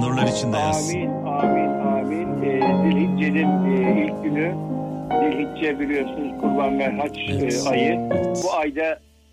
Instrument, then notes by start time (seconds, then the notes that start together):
upright piano
Already playing: D#1 D#2 A#2 D#3 A#4 C5 D#5 G5 A#5 C6
0.19 G#1 G#2 G#4 D#5 G#5
0.23 C5
0.62 D#3
1.02 C4
1.39 C#2 G#4 C#5 F5
1.43 F4
1.84 G#2
2.24 C#3
2.61 F#1 F#2 G#4 C#5 G#5
3.05 C#3
3.43 F#3 F#4 F#5
3.83 G#1 G#2 G#4 C5 D#5 G#5
4.27 D#3
4.69 C4
5.11 D#4 A#4 F#5
6.00 C4
6.43 C#2 G#4 F5
6.86 G#2
7.28 C#3
7.69 A#2 A#4 F5
8.11 F3 F4 C#5